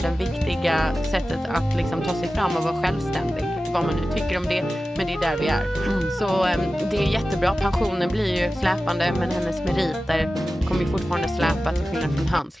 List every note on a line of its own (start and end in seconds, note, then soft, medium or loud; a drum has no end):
0.00 0.24 C2 medium
0.00 0.09 C4 medium
0.20 0.33 A#3 medium
0.26 0.50 A#1 medium
0.26 kick soft
0.26 ride medium
0.32 0.49 D4 medium
0.41 kick medium
0.41 ride medium
0.47 0.81 C4 medium
0.51 0.76 F2 medium
0.51 hi-hat pedal soft
0.68 1.03 F3 medium
0.68 1.03 A#3 medium
0.68 1.03 D4 medium
0.68 1.03 G#4 medium
0.68 ride soft
0.78 1.28 F1 medium
0.78 kick soft
0.78 ride soft
0.82 0.95 C4 medium
0.94 1.24 D4 medium
0.94 snare soft
1.04 hi-hat pedal medium
1.04 ride medium
1.19 1.33 A#3 medium
1.19 ride soft
1.29 1.54 F1 medium
1.29 1.46 C4 medium
1.29 kick soft
1.29 ride medium
1.47 1.59 A#3 medium
1.56 1.81 G#1 medium
1.56 1.99 C4 medium
1.56 hi-hat pedal medium
1.56 ride medium
1.71 ride medium
1.82 2.32 A#1 medium
1.82 1.96 F#3 medium
1.82 1.96 B3 soft
1.82 1.97 D#4 medium
1.82 1.97 A4 medium
1.82 kick soft
1.97 2.21 F3 medium
1.97 2.21 A#3 soft
1.97 2.21 D4 soft
1.97 2.09 G4 medium
1.97 2.22 G#4 medium
2.08 2.28 F4 medium
2.08 hi-hat pedal medium
2.08 ride medium
2.24 2.39 D#4 medium
2.24 snare soft
2.24 ride soft
2.34 2.84 D#2 medium
2.34 2.54 G4 medium
2.34 kick soft
2.34 ride medium
2.50 2.88 F4 medium
2.50 snare medium
2.50 ride medium
2.61 hi-hat pedal medium
2.87 3.37 A#1 medium
2.87 3.26 D#3 medium
2.87 3.26 A#3 medium
2.87 3.26 C#4 medium
2.87 3.26 G4 medium
2.87 kick soft
2.87 ride soft
3.05 3.18 G4 medium
3.13 3.33 F4 medium
3.13 hi-hat pedal medium
3.13 ride medium
3.29 3.41 D#4 medium
3.29 ride soft
3.39 3.89 A#1 medium
3.39 3.59 G4 medium
3.39 kick soft
3.39 ride medium
3.57 3.93 F4 medium
3.65 hi-hat pedal medium
3.65 ride medium
3.81 4.16 F3 medium
3.81 4.16 A#3 medium
3.81 4.17 D4 medium
3.81 4.17 G#4 medium
3.81 ride soft
3.91 4.24 F1 medium
3.91 kick soft
3.91 ride soft
4.10 4.19 D#4 medium
4.18 4.33 D4 medium
4.18 hi-hat pedal medium
4.18 ride medium
4.26 4.35 D2 soft
4.33 4.43 F2 medium
4.33 ride soft
4.44 4.94 A#1 medium
4.44 4.59 D#4 medium
4.44 kick soft
4.44 ride medium
4.61 4.70 F3 medium
4.61 4.70 A#3 medium
4.61 4.99 D4 medium
4.61 4.71 D4 medium
4.61 4.71 G#4 medium
4.70 hi-hat pedal medium
4.70 ride medium
4.85 ride soft
4.96 5.35 F1 medium
4.96 5.16 F4 medium
4.96 kick soft
4.96 ride soft
5.15 5.26 G#4 medium
5.22 5.50 A#4 medium
5.22 hi-hat pedal medium
5.22 ride medium
5.37 5.48 F3 medium
5.37 5.49 G#3 medium
5.37 5.49 B3 medium
5.37 5.49 F4 medium
5.37 muted upright bass stroke soft
5.37 ride soft
5.48 5.98 G1 medium
5.48 6.20 B4 loud
5.48 kick soft
5.48 ride medium
5.75 5.89 F3 medium
5.75 5.89 G#3 medium
5.75 5.90 B3 medium
5.75 5.90 G4 medium
5.75 hi-hat pedal soft
5.75 ride medium
5.90 ride soft
6.01 6.40 B1 medium
6.01 kick soft
6.01 ride soft
6.19 6.33 G4 medium
6.28 6.42 F3 medium
6.28 6.42 G#3 soft
6.28 6.43 B3 medium
6.28 6.43 F4 medium
6.28 6.47 F4 medium
6.28 hi-hat pedal medium
6.28 ride medium
6.42 6.55 D4 medium
6.42 muted upright bass stroke soft
6.42 ride soft
6.53 6.92 C2 medium
6.53 6.68 D#3 medium
6.53 6.68 A#3 medium
6.53 6.68 C4 medium
6.53 6.70 F4 medium
6.53 6.68 G4 medium
6.53 kick soft
6.53 ride medium
6.73 7.05 D#4 medium
6.79 hi-hat pedal soft
6.79 ride medium
6.95 7.05 C#2 medium
6.95 7.30 D#3 medium
6.95 7.30 A#3 medium
6.95 7.31 C4 medium
6.95 7.31 G4 medium
6.95 snare soft
7.06 7.30 G1 medium
7.06 kick soft
7.06 ride soft
7.21 7.36 G4 medium
7.21 ride soft
7.32 7.56 F#1 medium
7.32 7.52 F4 medium
7.32 hi-hat pedal soft
7.32 ride medium
7.47 7.60 D#4 medium
7.47 kick soft
7.47 ride soft
7.58 7.82 F1 medium
7.58 7.67 G4 loud
7.58 kick soft
7.58 ride medium
7.74 8.09 F4 medium
7.74 kick medium
7.74 ride medium
7.83 8.08 D#2 medium
7.83 hi-hat pedal medium
7.99 8.09 D#3 medium
7.99 8.09 A3 medium
7.99 8.10 C4 medium
7.99 8.10 F4 medium
8.10 8.34 A1 medium
8.10 kick soft
8.10 ride soft
8.28 8.37 D#4 medium
8.36 8.61 A1 medium
8.36 hi-hat pedal medium
8.36 ride medium
8.40 8.53 D4 medium
8.52 8.64 C4 medium
8.52 ride soft
8.62 9.12 A#1 medium
8.62 8.82 D#4 medium
8.62 kick soft
8.62 ride medium
8.78 9.06 D4 medium
8.78 ride soft
8.89 hi-hat pedal soft
8.89 ride medium
9.04 9.15 F3 medium
9.04 9.15 G#3 medium
9.04 9.15 B3 medium
9.04 9.17 C4 medium
9.04 9.15 G4 medium
9.04 ride soft
9.15 9.65 G1 medium
9.15 9.31 B3 medium
9.15 kick soft
9.15 ride soft
9.30 9.59 D#4 medium
9.30 snare medium
9.30 ride medium
9.41 hi-hat pedal medium
9.57 9.69 D4 medium
9.57 ride soft
9.67 10.17 C2 medium
9.67 9.81 D#3 medium
9.67 9.81 A#3 soft
9.67 9.93 C4 medium
9.67 9.82 C4 medium
9.67 9.82 G4 medium
9.67 kick soft
9.67 ride medium
9.93 10.00 A#3 medium
9.93 hi-hat pedal soft
10.09 10.58 D#4 medium
10.09 floor tom soft
10.20 10.58 F2 medium
10.20 high tom medium
10.34 10.69 D#3 medium
10.34 10.70 A3 soft
10.34 10.70 C4 soft
10.34 10.70 F4 medium
10.34 snare medium
10.46 snare medium
10.46 hi-hat pedal soft
10.61 10.71 B1 medium
10.61 kick medium
10.61 crash medium
10.72 10.97 A#1 medium
10.72 11.11 D3 medium
10.72 11.11 F3 medium
10.72 11.11 G#3 medium
10.72 11.11 A#3 medium
10.72 11.11 F4 medium
10.72 kick soft
10.72 snare soft
10.87 kick medium
10.97 11.23 F2 medium
10.97 kick soft
10.97 hi-hat pedal soft
10.97 ride medium
11.12 11.28 G4 medium
11.12 ride soft
11.23 11.49 D2 medium
11.23 11.40 F4 medium
11.23 kick soft
11.23 ride soft
11.39 11.49 D3 medium
11.39 11.49 F3 medium
11.39 11.50 G#3 medium
11.39 11.50 A#3 medium
11.39 11.56 D4 medium
11.39 11.50 D4 medium
11.39 snare soft
11.49 11.75 C2 medium
11.49 kick soft
11.49 hi-hat pedal medium
11.49 ride medium
11.55 11.68 A#3 medium
11.64 ride soft
11.69 11.82 F3 medium
11.76 12.00 D#2 medium
11.76 kick soft
11.76 ride medium
11.81 11.94 G3 medium
11.81 snare soft
11.93 12.00 A#3 medium
11.93 snare soft
12.01 12.27 C#2 medium
12.01 12.16 D#3 medium
12.01 12.16 G3 medium
12.01 12.17 A#3 medium
12.01 12.17 C#4 medium
12.01 12.17 G4 medium
12.01 kick soft
12.01 hi-hat pedal medium
12.01 ride medium
12.17 snare soft
12.17 ride soft
12.27 12.39 A#1 medium
12.27 kick soft
12.27 ride soft
12.32 12.39 C#4 medium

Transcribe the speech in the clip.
den viktiga sättet att liksom ta sig fram och vara självständig. Vad man nu tycker om det, men det är där vi är. Så em, det är jättebra. Pensionen blir ju släpande men hennes meriter kommer ju fortfarande släpa till skillnad från hans.